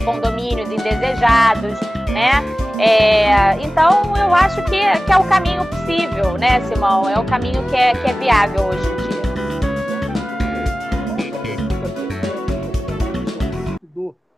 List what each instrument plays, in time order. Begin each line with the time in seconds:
Already playing: grand piano A3
0.00 slap bass B2, clean electric guitar A3, grand piano D4 F#4 B4, flugelhorn D5
0.13 clean electric guitar D4, closed hi-hat
0.24 slap bass B1, flugelhorn E5, kick, closed hi-hat
0.39 closed hi-hat
0.50 grand piano A3 D4 F#4 B4, clean electric guitar D4, flugelhorn D5, kick, closed hi-hat
0.65 clean electric guitar A3, closed hi-hat
0.78 flugelhorn F#5, snare
0.90 slap bass C#2, grand piano A3 D4 F#4 B4, clean electric guitar B3, kick, snare, closed hi-hat
1.03 slap bass F#1, muted clean electric guitar stroke, open hi-hat
1.17 slap bass G1, clean electric guitar D4, closed hi-hat
1.28 slap bass C2, grand piano A#3 E4 G4 C5, clean electric guitar C4, flugelhorn E5, kick, closed hi-hat
1.43 muted clean electric guitar stroke, snare, closed hi-hat
1.55 slap bass C2, clean electric guitar A#3, snare, closed hi-hat
1.62 flugelhorn D#5
1.69 grand piano A#3 E4 G4 C5, flugelhorn E5, closed hi-hat
1.82 muted clean electric guitar stroke, snare
1.95 slap bass C2, closed hi-hat
2.07 slap bass C3, grand piano A#3 E4 G4 C5, clean electric guitar A#3, flugelhorn D5, kick, closed hi-hat
2.21 clean electric guitar C4, closed hi-hat
2.33 slap bass D2, flugelhorn C5, muted clean electric guitar stroke, kick, closed hi-hat
2.47 closed hi-hat
2.58 grand piano A#3 E4 G4 D5, clean electric guitar C4, kick, closed hi-hat
2.74 clean electric guitar A#3, closed hi-hat
2.85 clean electric guitar D4, snare
2.98 slap bass C2, grand piano A#3 E4 G4 A4, closed hi-hat
3.11 slap bass A#1, muted clean electric guitar stroke, open hi-hat
3.25 slap bass C2, clean electric guitar C4, closed hi-hat
3.37 slap bass F1, string machine F3 C4 A4 E5, grand piano A3 E4 F4 C5, clean electric guitar F4, kick, closed hi-hat
3.52 muted clean electric guitar stroke, closed hi-hat
3.63 slap bass F1, clean electric guitar E4, closed hi-hat
3.77 grand piano A3 E4 F4 C5, closed hi-hat
3.89 flugelhorn B4, muted clean electric guitar stroke, snare
4.03 slap bass F1, closed hi-hat
4.15 slap bass F2, grand piano A3 E4 F4 C5, clean electric guitar E4, flugelhorn D5, kick, closed hi-hat
4.30 clean electric guitar F4, closed hi-hat
4.41 slap bass F1, flugelhorn E5, muted clean electric guitar stroke, kick, closed hi-hat
4.55 closed hi-hat
4.67 grand piano A3 E4 F4 C5, clean electric guitar F4, flugelhorn D5, kick, closed hi-hat
4.82 clean electric guitar D4, closed hi-hat
4.94 snare
5.07 slap bass G1, grand piano A3 E4 F4 D5, clean electric guitar E4, kick, snare, closed hi-hat
5.20 slap bass A1, flugelhorn C5, muted clean electric guitar stroke, open hi-hat
5.34 slap bass B1, clean electric guitar F4, closed hi-hat
5.45 slap bass E1, string machine E3 B3 D4 G4, grand piano G3 D4 E4 B4, clean electric guitar E4, flugelhorn D5, kick, closed hi-hat
5.60 muted clean electric guitar stroke, snare, closed hi-hat
5.72 slap bass E1, clean electric guitar D4, flugelhorn E5, snare, closed hi-hat
5.86 grand piano G3 D4 E4 B4, closed hi-hat
5.98 flugelhorn E5, muted clean electric guitar stroke, snare
6.11 slap bass E1, closed hi-hat
6.23 slap bass E2, grand piano G3 D4 E4 B4, clean electric guitar D4, flugelhorn D5, kick, closed hi-hat
6.38 clean electric guitar B3, flugelhorn C#5, closed hi-hat
6.49 slap bass A1, grand piano G3 C#4 E4 A4, string machine A3 C#4 G4, kick, closed hi-hat
6.63 closed hi-hat
6.75 grand piano G3 C#4 E4 A4, clean electric guitar B3, kick, closed hi-hat
6.89 clean electric guitar A3, closed hi-hat
7.01 clean electric guitar C#4, snare
7.15 slap bass G1, grand piano G3 C#4 E4 A4, high tom
7.27 slap bass A1, muted clean electric guitar stroke, mid tom
7.41 slap bass B1, clean electric guitar B3, floor tom
7.53 slap bass E1, string machine E3 G3 D4 F#5, grand piano D4 E4 F#4 G4, clean electric guitar E4, flugelhorn B4, kick, crash
7.68 muted clean electric guitar stroke, snare, closed hi-hat
7.80 horn section B3 B4, clean electric guitar D4, snare, closed hi-hat
7.94 slap bass E2, horn section A3 A4, closed hi-hat
8.05 grand piano F#3 D4 E4 G4, horn section B3 B4, flugelhorn A4, muted clean electric guitar stroke, snare
8.20 closed hi-hat
8.32 slap bass E1, clean electric guitar D4, grand piano D4 E4 F#4 G4, kick, snare, closed hi-hat
8.46 clean electric guitar E4, closed hi-hat
8.58 flugelhorn B4, muted clean electric guitar stroke, kick, closed hi-hat
8.72 slap bass F#1, horn section G3 G4, closed hi-hat
8.83 horn section F#3 F#4, grand piano F#3 D4 E4 G4, clean electric guitar E4, kick, closed hi-hat
8.98 slap bass A1, clean electric guitar B3, closed hi-hat
9.11 snare
9.24 slap bass B1, grand piano F#3 D4 E4 G4, clean electric guitar D4, kick, snare, closed hi-hat
9.35 slap bass C#2, flugelhorn B4, muted clean electric guitar stroke, open hi-hat
9.50 slap bass D2, clean electric guitar E4, closed hi-hat
9.61 slap bass C#2, string machine C#3 A3 B3 F4, grand piano A3 C#4 F4 B4, clean electric guitar C#4, flugelhorn C#5, kick, closed hi-hat
9.76 muted clean electric guitar stroke, snare, closed hi-hat
9.87 clean electric guitar A3, horn section B3 B4, snare, closed hi-hat
10.01 slap bass C#2, horn section A3 A4, closed hi-hat
10.08 flugelhorn G5
10.13 grand piano A3 C#4 F4 B4, horn section B3 B4, flugelhorn F5, muted clean electric guitar stroke, snare
10.29 closed hi-hat
10.40 slap bass D2, clean electric guitar A3, grand piano A3 C#4 F4 G4, kick, closed hi-hat
10.54 clean electric guitar B3, closed hi-hat
10.66 muted clean electric guitar stroke, kick, closed hi-hat
10.79 horn section A3 A4, closed hi-hat
10.91 slap bass C#2, horn section F3 F4, grand piano A3 C#4 F4 B4, clean electric guitar B3, kick, closed hi-hat
11.06 clean electric guitar A3, closed hi-hat
11.18 slap bass C#3, clean electric guitar B3, snare
11.32 grand piano A3 C#4 F4 B4, snare, closed hi-hat
11.44 slap bass A2, muted clean electric guitar stroke, open hi-hat
11.58 slap bass C#2, clean electric guitar A3, closed hi-hat
11.69 slap bass F#1, string machine F#3 C#4 A4, grand piano A3 E4 F#4 C#5, clean electric guitar F#4, kick, closed hi-hat
11.84 muted clean electric guitar stroke, snare, closed hi-hat
11.96 horn section B3 B4, clean electric guitar C#4, snare, closed hi-hat
12.10 slap bass F#2, horn section A3 A4, closed hi-hat
12.22 grand piano A3 E4 F#4 C#5, horn section B3 B4, muted clean electric guitar stroke, snare
12.37 closed hi-hat
12.48 slap bass F#1, grand piano A3 E4 F#4 C#5, clean electric guitar C#4, kick, snare, closed hi-hat
12.62 clean electric guitar E4, closed hi-hat
12.74 muted clean electric guitar stroke, kick, closed hi-hat
12.88 slap bass G1, horn section A3 A4, closed hi-hat
13.00 horn section F#3 F#4, grand piano A3 E4 F#4 C#5, clean electric guitar E4, kick, closed hi-hat
13.14 slap bass B1, clean electric guitar B3, closed hi-hat
13.27 snare
13.40 slap bass C#2, grand piano A3 E4 F#4 E5, clean electric guitar C#4, kick, snare, closed hi-hat
13.52 slap bass E1, muted clean electric guitar stroke, open hi-hat
13.66 slap bass F#1, clean electric guitar E4, closed hi-hat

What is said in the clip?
condomínios indesejados, né? É, então eu acho que, que é o caminho possível, né, Simão? É o caminho que é, que é viável hoje em dia. Gosto muito dessa ideia. Uma outra pergunta bem técnica sobre a legítima, você que estudou